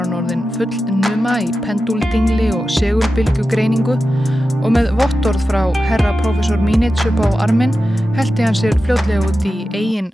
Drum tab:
HH |x-----------x-----------x-----------x-----------x-----------x--x--x--x--x-----------x-----x-----|x-----------x-----------x-----------x-----------x-----------x---x---x---x-----------x-----------|x-----------x-----------x-----------o-----------x-----------x---x---x---x-----------x-----------|x-----------x-----------x-----------x-----------x-----------x---x---x---x-----------x-----------|
CP |------------------------------------------------x-----------------------------------------------|------------------------------------------------x-----------------------------------------------|------------------------------------------------x-----------------------------------------------|------------------------------------------------x-----------------------------------------------|
BD |------------------------------------------------------------------------------------------------|o-----------------------------------o-----------------------o-----------------------------------|------------------------------------o-----------------------------------------------------------|o-----------------------------------o-----------------------o-----------------------------------|

HH |x-----------x-----------x-----------x-----------x-----------x--x--x--x--------------------------|
CP |------------------------------------------------x-----------------------------------------------|
BD |------------------------------------o-----------------------------------------------------------|